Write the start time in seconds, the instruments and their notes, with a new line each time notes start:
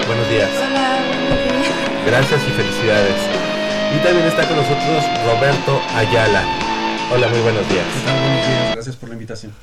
0.01 picked electric bass C#2, distorted electric guitar C#3 G#3 C#4, lead electric guitar C#5, kick, closed hi-hat
0.39 distorted electric guitar C#3 G#3 C#4, clean electric guitar E3, closed hi-hat
0.57 picked electric bass C#2
0.75 distorted electric guitar C#3 G#3 C#4, clean electric guitar E3, kick, closed hi-hat
0.95 picked electric bass E2
1.12 distorted electric guitar C#3 G#3 C#4, lead electric guitar C#5, kick
1.48 picked electric bass C#2, distorted electric guitar C#3 G#3 C#4, clean electric guitar E4, kick
1.70 snare
1.86 picked electric bass A1, distorted electric guitar C#3 G#3 C#4, kick
2.06 snare
2.22 picked electric bass G#1, distorted electric guitar G#2 D#3 G#3, lead electric guitar B4, kick, closed hi-hat
2.59 distorted electric guitar G#2 D#3 G#3, closed hi-hat
2.78 picked electric bass G#1
2.95 distorted electric guitar G#2 D#3 G#3, lead electric guitar D5, closed hi-hat
3.14 picked electric bass B1
3.32 distorted electric guitar G#2 D#3 G#3, lead electric guitar D#5, snare, closed hi-hat
3.69 picked electric bass G#1, distorted electric guitar G#2 D#3 G#3, closed hi-hat
4.04 picked electric bass F#1, distorted electric guitar G#2 D#3 G#3, closed hi-hat
4.41 picked electric bass F1, distorted electric guitar F2 C3 F3, lead electric guitar F5, kick, closed hi-hat
4.78 distorted electric guitar F2 C3 F3, closed hi-hat
4.97 picked electric bass F1
5.15 distorted electric guitar F2 C3 F3, kick, closed hi-hat
5.34 picked electric bass A1
5.51 distorted electric guitar F2 C3 F3, lead electric guitar A5, snare, closed hi-hat
5.88 picked electric bass F1, distorted electric guitar F2 C3 F3, closed hi-hat
6.24 picked electric bass G1, distorted electric guitar F2 C3 F3, closed hi-hat
6.60 picked electric bass A1, distorted electric guitar A2 E3 A3, kick, closed hi-hat
6.97 distorted electric guitar A2 E3 A3, closed hi-hat
7.15 picked electric bass A1
7.32 distorted electric guitar A2 E3 A3, closed hi-hat
7.51 picked electric bass C#2
7.69 distorted electric guitar A2 E3 A3, snare, closed hi-hat
8.05 picked electric bass A1, distorted electric guitar A2 E3 A3, lead electric guitar E5, closed hi-hat
8.42 picked electric bass B1, distorted electric guitar A2 E3 A3, closed hi-hat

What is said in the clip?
Buenos días. Hola, buenos días. Gracias y felicidades. Y también está con nosotros Roberto Ayala. Hola, muy buenos días. ¿Qué tal? Buenos días, gracias por la invitación.